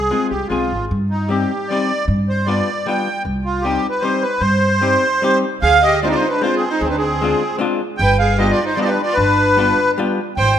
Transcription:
Already playing: G#4
0.11 G#3 C4 F4 G#4
0.30 C2 G4
0.48 B1 G#3 C4 F4
0.52 G#4
0.72 G#1
0.91 G2
1.10 D#4
1.28 G3 C4 D#4 G4
1.68 G3 C4 D#4 G4 D5
2.08 G2
2.29 C5
2.46 G3 B3 D4 F4 D5
2.86 G3 B3 D4 F4 G5
3.25 C2
3.45 F4
3.61 G3 C4 G4
3.66 D#4 G4
3.89 B4
4.01 G3 C4 D#4 G4 C5
4.22 B4
4.40 G2 C5
4.81 G3 C4 D#4 G4
5.22 G3 C4 D#4 G4
5.62 D2 G#4 F5
5.83 G4 D#5
6.02 G#3 C4 D4 F4 C5 D5
6.07 D#4 D5
6.11 F4 C5
6.18 D#4
6.28 D4 B4
6.41 G#3 C4 D4 F4 C5
6.46 F4
6.56 C4 G#4
6.68 D#4 C5
6.80 D2 G#4
6.84 C4
6.89 D4 B4
6.98 C4 G#4
7.21 G#3 C4 D4 F4
7.58 G#3 C4 D4 F4
7.97 G1 G5
8.01 B4
8.19 G#4 F5
8.39 G3 B3 D4 F4 G4 D#5
8.51 F4 D5
8.65 D#4 C5
8.75 G3 B3 D4 F4 D5
8.79 F4 G4 D5 D#5
8.85 D#4 F4 B4 C5
8.93 D4
9.02 F4 D5
9.13 B4
9.18 G1 D4
9.56 G3 B3 D4 F4
9.98 G3 B3 D4 F4
10.36 G#1 C5 G5

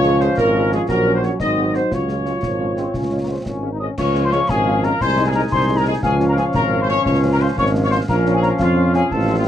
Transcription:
Already playing: C#2 F3 C#4 F4 C#5
0.03 F3 G#3 G#4, snare
0.20 F3 G#3 G#4 C5, snare
0.38 G#1 A#4, concert bass drum, snare
0.55 F3 G#3 G#4
0.71 F3 G#3 G#4, snare
0.89 A#1 F#3 F#4 A#4, concert bass drum, snare
1.06 F#3 C#4 F#4
1.15 C5
1.23 F#3 C#4 F#4 C#5, snare
1.40 G#1 C4 D#4 D#5, concert bass drum, snare
1.58 G#3 C4 F#4
1.74 G#3 C4 F#4 C5, snare
1.91 C#2 C#4 F4 C#5, concert bass drum, snare
2.08 G#3 C#4 F4, snare
2.25 G#3 C#4 F4, snare
2.43 G#1 F3, concert bass drum, snare
2.60 G#3 C#4 F4
2.76 G#3 C4 C#4 F4, snare
2.94 C#2 C#4, concert bass drum, snare
3.11 G#3 C#4 F4
3.21 A#3
3.29 G#3 C4 C#4 F4
3.45 G#1 C#4, concert bass drum, snare
3.63 G#3 C#4 F4
3.72 D#4
3.80 G#3 C#4 F4 D#5 D#6
3.97 C#2 F3 C#4 C#5 F5 C#6, concert bass drum, snare, crash
4.15 G#3 C#4 F4, snare
4.25 C5 C6
4.32 G#3 C#4 F4 C#5 C#6, snare
4.49 G#1 G#4 G#5, concert bass drum, snare
4.66 G#3 C#4 F4
4.83 G#3 C#4 F4 A#4 A#5, snare
5.01 C2 G#3 D#4 C5 G#5 C6, concert bass drum, snare
5.17 G#3 D#4
5.26 G#4 G#5
5.34 G#3 D#4 A#4 A#5
5.52 C2 C5 C6, concert bass drum, snare
5.69 G#3 D#4
5.77 A#4 A#5
5.86 G#3 D#4 G#4 G#5
6.03 C#2 F3 C#4 G#4 F5 G#5, concert bass drum, snare
6.20 F3 C#4 F4, snare
6.29 A#4 A#5
6.37 F3 C#4 F4 G#4 G#5, snare
6.54 G#1 A#4 A#5, concert bass drum, snare
6.73 F3 C#4 F4
6.81 C5 C6
6.89 F3 C#4 F4 C#5 C#6, snare
7.05 C#2 C#5 C#6, concert bass drum, snare
7.23 F3 C#4 F4
7.32 A#4 A#5
7.40 F3 C#4 F4 C5 C6
7.57 G#1 C#5 C#6, concert bass drum, snare
7.75 F3 C#4 F4
7.83 C#5 C#6
7.90 F3 C#4 F4 C5 C6
8.08 A#1 F3 C#4 A#4 F5 A#5, concert bass drum, snare, crash
8.26 F3 C#4 F4, snare
8.34 G#4 G#5
8.42 F3 C#4 F4 A#4 A#5, snare
8.60 F2 F4 F5, concert bass drum, snare
8.76 F3 C#4 F4
8.94 F3 C#4 F4 G#4 G#5, snare
9.11 A1 C4 A4 A5, concert bass drum, snare
9.29 F3 C4 F4
9.37 F4 F5

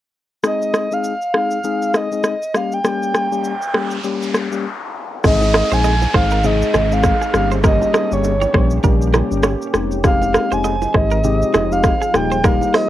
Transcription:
0.44 G#3 C4 D#4 G#4 D#5, cross-stick, shaker
0.62 shaker
0.74 cross-stick, shaker
0.91 G#3 C4 D#4 G#4 F5, shaker
1.04 shaker
1.22 shaker
1.34 G#3 C4 D#4 G#4 F5, cross-stick
1.51 shaker
1.64 G#3 C4 D#4 G#4, shaker
1.82 shaker
1.94 D#5, cross-stick, shaker
2.11 G#3 C4 D#4 G#4, shaker
2.24 cross-stick, shaker
2.42 shaker
2.54 G3 A#3 C#4 G4 F5, cross-stick, shaker
2.72 G5, shaker
2.84 G3 A#3 C#4 G4, cross-stick, noise sweep, shaker
3.02 shaker
3.14 cross-stick, shaker
3.31 G3 A#3 C#4 G4, shaker
3.44 shaker
3.62 shaker
3.74 G3 A#3 C#4 G4, cross-stick
3.91 shaker
4.04 G3 A#3 C#4 G4, shaker
4.22 shaker
4.34 cross-stick, shaker
4.51 G3 A#3 C#4 G4, shaker
5.24 G#1 G#3 C4 D#4 G#4 D#5, kick, cross-stick, downlifter, low conga, shaker
5.41 low bongo, shaker
5.54 A#4, cross-stick, high bongo, shaker
5.71 A#1 G#3 C4 D#4 G#4 C5 G#5, shaker
5.84 D#5, high bongo, shaker
6.02 low bongo, shaker
6.14 G#1 G#3 C4 D#4 G#4 C5 F5, kick, cross-stick
6.31 A#4, shaker
6.44 G#3 C4 D#4 G#4 D#5, low conga, shaker
6.62 shaker
6.74 G#1 G#4, cross-stick, low bongo, low conga, shaker
6.91 G#3 C4 D#4 G#4 F5, shaker
7.03 kick, cross-stick, high bongo, shaker
7.22 G#4, shaker
7.34 G1 G3 A#3 C#4 G4 F5, cross-stick, shaker
7.52 C5, shaker
7.64 G3 A#3 C#4 G4 A#4 D#5, kick, cross-stick, low conga, shaker
7.81 low bongo, shaker
7.94 A#4, cross-stick, high bongo, shaker
8.11 G1 G3 A#3 C#4 G4 C#5, shaker
8.24 high bongo, shaker
8.41 C#5, low bongo, shaker
8.54 A#1 G3 A#3 C#4 G4 C5, kick, cross-stick
8.71 shaker
8.84 A#1 G3 A#3 C#4 G4 A#4, kick, low conga, shaker
9.02 shaker
9.14 A#4, cross-stick, low bongo, low conga, shaker
9.31 G1 G3 A#3 C#4 G4, shaker
9.43 C#5, cross-stick, high bongo, shaker
9.62 shaker
9.74 F1 F3 G#3 C4 D#4 G4, cross-stick, shaker
9.92 shaker
10.04 G#3 C4 D#4 G4 F5, kick, cross-stick, low conga, shaker
10.22 low bongo, shaker
10.34 A#4, cross-stick, high bongo, shaker
10.51 F1 G#3 C4 D#4 G4 C5 G#5, shaker
10.64 D#5, high bongo, shaker
10.82 low bongo, shaker
10.94 G#1 G#3 C4 D#4 G4 C5 D#5, kick, cross-stick
11.11 A#4, shaker
11.24 G#3 C4 D#4 G4, low conga, shaker
11.42 shaker
11.54 F1 G#4, cross-stick, low bongo, low conga, shaker
11.71 G#3 C4 D#4 G4 F5, shaker
11.83 kick, cross-stick, high bongo, shaker
12.01 G#4, shaker
12.14 D#1 D#3 G3 A#3 D#4 G4 A#4 G5, cross-stick, shaker
12.32 C5, shaker
12.44 G3 A#3 D#4 G4 A#4 F5, kick, cross-stick, low conga, shaker
12.61 low bongo, shaker
12.74 C5 D#5, cross-stick, open hi-hat, high bongo, shaker

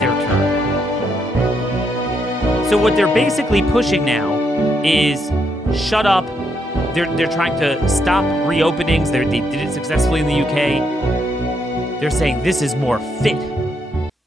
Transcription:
Already playing: D3 B3 D4 B4 D5 G5
0.29 G1 G2 D3 D4 G4, taiko
0.65 G1 G2 G4
0.99 G1 G2 A2 A3 G4
1.34 B1 B2 B3 D#4 F#4 B4 D#5 F#5, taiko
1.70 B1 B2 F#4
2.07 B1 B2 F#4
2.41 B1 B2 D#3 D#4 F#4, taiko
2.78 B1 B2 F#4
3.14 B1 B2 F#4
3.49 D2 D3 A3 D4 F#4 A4 D5, taiko
3.86 D2 F#4
4.22 D2 F#4
4.58 D2 F#4, taiko high
4.93 D2 F#4, taiko high
5.28 D2 A2 A3 F#4, taiko low
5.65 E1 E2 B2 B3 E4 G4 B4 G5, taiko
6.01 E1 E2 G4
6.38 E1 E2 G4
6.74 E1 E2 E3 E4 G4, taiko
7.11 E1 E2 G4
7.45 E1 E2 G4
7.81 G1 G2 D3 D4 G4 B4, taiko
8.16 G1 G2 G4
8.52 G1 G2 G4
8.87 G1 G2 D3 D4 G4, taiko
9.22 G1 G2 G4
9.58 G1 G2 G4
9.93 B1 B2 D#3 D#4 F#4 F#5, taiko
10.30 B1 B2 F#4
10.65 B1 B2 F#4
11.01 B1 B2 B3 F#4, taiko
11.37 B1 B2 F#4
11.74 B1 B2 F#4
12.11 D2 A2 D3 A3 D4 F#4 A4, taiko
12.47 D2 D3 F#4
12.83 D2 D3 F#4
13.20 D2 D3 F#4, taiko mid
13.56 D2 D3 F#4, taiko low-mid
13.93 D2 D3 F#4 A4, taiko low

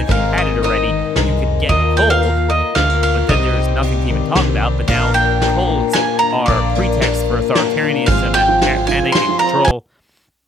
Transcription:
Already playing: D#3 G#5
0.07 G#1 G#2 G#3 C4 D#4 A#4 F5, kick, ride
0.35 C4 D#5
0.61 G#3 C4 D#4 A#4 D#5, ride
0.88 D#3 D#4
1.15 C2 G2 G#3 C4 D#4 A#4, snare, ride
1.42 F2
1.68 D#2 D#3 F3 A#3 F4 A#4 D#5, kick, ride
1.95 A#3 G5
2.10 F5
2.22 F3 A#3 F4 A#4, ride
2.48 A#3 F4 A#4 D#5
2.75 D2 F3 G#3 A#3 F4 A#4 F5, snare, ride
2.90 A#3
3.02 F4 F5, ride
3.28 C2 C3 D#3 G3 C4 D#4 G4 D#5, kick, ride
3.56 C4
3.81 G3 C4 D4 G4, ride
4.08 D#3 G3 C4 D4 D#4 G4
4.35 C2 G3 C4 D4 G4, snare, ride
4.61 G3 C4 D4 D#4 G4
4.88 A#1 A#2 D3 F3 A#3 D4 F4 A#4 F5, kick, crash
5.14 A#3 G5, ride
5.41 F3 A#3 D4 A#4, snare, ride
5.67 F3 A#3 D4 A#4
5.93 F3 A#3 D4 F4 A#4 G#5, snare, ride
6.19 D4 A#5
6.46 A#1 A#2 D3 F3 A#3 D4 F4 A#4 D5, kick, ride
6.75 A#3, ride
7.01 F3 A#3 D4 A#4, snare, ride
7.29 A#3
7.54 F3 A#3 D4 F4 A#4, snare, ride
7.82 D4
8.06 G#1 F3 G#3 C4 F4 G#4 F5, kick, ride, tambourine
8.22 C4
8.34 F4 G5, ride
8.49 F3
8.61 G#3 C4 F4 G#4, snare, ride, tambourine
8.76 F4, tambourine
8.87 F3 G#5, tambourine
9.02 C4
9.12 G#3 C4 F4 C6, snare, ride
9.16 F4 G#4
9.28 F3
9.39 C4 A#5
9.56 F4
9.65 G#1 G#5, kick, ride, tambourine

